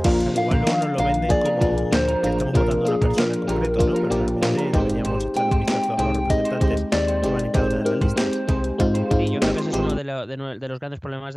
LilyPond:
<<
  \new Staff \with { instrumentName = "Soft synth lead" } { \time 4/4 \key bes \mixolydian \tempo 4 = 96 r8 f''4 f''8 d''8 d''8 c''4 | bes'8 aes'8 bes'2~ bes'8 r8 | r8 g''4 g''8 ees''8 ees''8 d''4 | c''8 bes'8 c''2~ c''8 r8 | }
  \new Staff \with { instrumentName = "Clean electric guitar" } { \time 4/4 \key bes \mixolydian <d' f' bes'>16 r8 <d' f' bes'>16 r8 <d' f' bes'>16 r8 <d' f' bes'>16 <d' f' bes'>16 r8 <d' f' bes'>16 <d' f' bes'>16 r16 | <d' f' bes'>16 r8 <d' f' bes'>16 r8 <d' f' bes'>16 r8 <d' f' bes'>16 <d' f' bes'>16 r8 <d' f' bes'>16 <ees' g' c''>16 r16 | <ees' g' c''>16 r8 <ees' g' c''>16 r8 <ees' g' c''>16 r8 <ees' g' c''>16 <ees' g' c''>16 r8 <ees' g' c''>16 <ees' g' c''>16 r16 | <ees' g' c''>16 r8 <ees' g' c''>16 r8 <ees' g' c''>16 r8 <ees' g' c''>16 <ees' g' c''>16 r8 <ees' g' c''>16 <ees' g' c''>16 r16 | }
  \new Staff \with { instrumentName = "FM electric piano" } { \time 4/4 \key bes \mixolydian << { <g' c''>16 r2. r8. | r1 | r1 | r1 | } \\ { <f bes d' f'>8 <f bes d' f'>8 <f bes d' f'>8 <f bes d' f'>8 <f bes d' aes'>8 <f bes d' f'>8 <f bes d' f'>8 <f bes d' f'>8 | <f bes d' f'>8 <f bes d' f'>8 <f bes d' f'>8 <f bes d' g'>8 <f bes d' f'>8 <f bes d' g'>8 <f bes d' f'>8 <aes ces' c' ees' g'>8~ | <aes ces' c' ees' g'>8 <aes c' ees' g'>8 <aes c' ees' g'>8 <aes c' ees' aes'>8 <aes c' ees' g'>8 <aes c' ees' g'>8 <aes c' ees' g'>8 <aes c' ees' g'>8 | <aes c' ees' g'>8 <aes c' ees' g'>8 <aes c' ees' g'>8 <aes c' ees' aes'>8 <aes c' ees' f'>8 <aes c' ees' f'>8 <aes c' ees' g'>8 <aes c' ees' g'>8 | } >> }
  \new Staff \with { instrumentName = "FM bass" } { \clef bass \time 4/4 \key bes \mixolydian bes,,8 r16 bes,16 r8 bes,,8. r16 c,8 d,8 a,,8 | bes,,8 r16 bes,16 r8 bes,,8. r16 bes,,8 bes,16 r16 aes,,16 g,,16 | aes,,8 r16 aes,16 r8 c,8. r16 d,8 ees,8 g,,8 | aes,,8 r16 aes,16 r8 c,8 aes,8 aes,8 aes,,16 r16 a,,8 | }
  \new DrumStaff \with { instrumentName = "Drums" } \drummode { \time 4/4 <cymc hh bd>16 hh16 hh16 <hh bd>16 <hh sn>16 hh16 hh16 hh16 <hh bd>16 hh16 <hh bd>16 hh16 <hh sn>16 hh16 hh16 hh16 | <hh bd>16 hh16 hh16 <hh bd>16 <hh sn>16 hh16 hh16 hh16 <hh bd>16 hh16 hh16 hh16 <hh sn>16 hh16 <hh bd>16 hh16 | hh16 hh16 hh16 <hh bd>16 <hh sn>16 hh16 hh16 hh16 <hh bd>16 hh16 <hh bd>16 hh16 <hh sn>16 hh16 hh16 hh16 | <hh bd>16 hh16 hh16 <hh bd>16 <hh sn>16 hh16 <hh bd>16 hh16 <hh bd>16 hh16 <hh bd>16 hh16 <hh sn>16 hh16 hh16 hh16 | }
>>